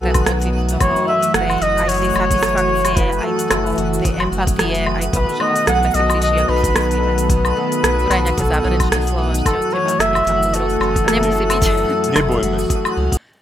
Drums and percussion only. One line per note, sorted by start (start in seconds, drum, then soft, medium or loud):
0.14 kick loud
0.14 open hi-hat soft
0.14 low woodblock medium
0.14 shaker medium
0.26 cross-stick loud
0.26 open hi-hat medium
0.26 shaker medium
0.42 open hi-hat soft
0.42 shaker soft
0.69 open hi-hat soft
0.69 shaker medium
0.80 kick loud
0.80 open hi-hat medium
0.80 low woodblock medium
0.80 shaker medium
0.96 shaker soft
1.23 open hi-hat soft
1.23 shaker medium
1.34 cross-stick loud
1.34 open hi-hat medium
1.34 shaker medium
1.50 low woodblock medium
1.50 shaker soft
1.62 open hi-hat soft
1.78 shaker medium
1.89 open hi-hat soft
1.89 shaker medium
1.91 open hi-hat soft
1.94 open hi-hat soft
1.96 open hi-hat soft
1.98 open hi-hat soft
2.04 shaker soft
2.16 low woodblock medium
2.31 kick medium
2.31 open hi-hat soft
2.31 shaker medium
2.43 cross-stick loud
2.43 open hi-hat medium
2.43 shaker medium
2.58 open hi-hat soft
2.58 shaker soft
2.85 open hi-hat soft
2.85 low woodblock medium
2.85 shaker medium
2.97 kick loud
2.97 open hi-hat medium
2.97 shaker medium
3.12 shaker soft
3.39 open hi-hat soft
3.39 shaker medium
3.51 cross-stick medium
3.51 open hi-hat medium
3.51 low woodblock medium
3.51 shaker medium
3.66 shaker soft
3.69 shaker soft
3.72 shaker soft
3.75 open hi-hat soft
3.75 shaker soft
3.94 shaker medium
4.05 kick loud
4.05 open hi-hat soft
4.05 shaker medium
4.20 low woodblock medium
4.33 shaker soft
4.47 kick loud
4.47 open hi-hat soft
4.47 shaker medium
4.59 cross-stick loud
4.59 open hi-hat medium
4.59 shaker medium
4.74 open hi-hat soft
4.74 shaker soft
4.86 low woodblock medium
5.01 open hi-hat soft
5.01 shaker medium
5.13 kick loud
5.13 open hi-hat medium
5.13 shaker medium
5.29 shaker soft
5.40 low woodblock medium
5.56 open hi-hat soft
5.56 shaker medium
5.67 cross-stick medium
5.67 open hi-hat soft
5.67 shaker medium
5.83 shaker soft
5.94 open hi-hat soft
6.10 low woodblock medium
6.10 shaker medium
6.22 open hi-hat medium
6.22 shaker soft
6.38 shaker soft
6.64 kick loud
6.64 open hi-hat soft
6.64 shaker medium
6.76 cross-stick loud
6.76 open hi-hat medium
6.76 low woodblock medium
6.76 shaker medium
6.91 open hi-hat soft
6.91 shaker soft
7.18 open hi-hat soft
7.18 shaker medium
7.29 kick loud
7.29 open hi-hat medium
7.29 shaker medium
7.45 low woodblock medium
7.45 shaker soft
7.72 open hi-hat soft
7.72 shaker medium
7.84 cross-stick loud
7.84 open hi-hat medium
7.84 shaker medium
7.99 shaker soft
8.11 open hi-hat medium
8.11 low woodblock medium
8.26 shaker medium
8.38 kick medium
8.38 open hi-hat medium
8.38 shaker medium
8.54 shaker soft
8.80 kick loud
8.80 open hi-hat soft
8.80 low woodblock medium
8.80 shaker medium
8.92 cross-stick loud
8.92 open hi-hat medium
8.92 shaker medium
9.07 open hi-hat soft
9.07 shaker soft
9.34 open hi-hat soft
9.34 shaker medium
9.46 kick loud
9.46 open hi-hat medium
9.46 low woodblock medium
9.46 shaker medium
9.62 shaker soft
9.88 open hi-hat soft
9.88 shaker medium
10.00 cross-stick loud
10.00 open hi-hat medium
10.00 shaker medium
10.15 low woodblock medium
10.15 shaker soft
10.27 open hi-hat medium
10.43 shaker medium
10.54 open hi-hat medium
10.54 shaker medium
10.70 shaker soft
10.81 low woodblock medium
10.96 kick medium
10.96 open hi-hat soft
10.96 shaker medium
11.08 cross-stick loud
11.08 open hi-hat medium
11.08 shaker medium
11.23 open hi-hat soft
11.23 shaker soft
11.50 open hi-hat soft
11.50 low woodblock medium
11.50 shaker medium
11.62 kick loud
11.62 open hi-hat medium
11.62 shaker medium
11.77 shaker soft
12.04 open hi-hat soft
12.16 cross-stick loud
12.16 open hi-hat medium
12.16 low woodblock medium
12.16 shaker medium
12.32 shaker soft
12.43 open hi-hat medium
12.59 shaker medium
12.70 kick loud
12.70 open hi-hat medium
12.70 shaker soft
12.85 low woodblock medium
12.85 shaker soft
13.12 kick medium
13.12 open hi-hat soft
13.12 shaker medium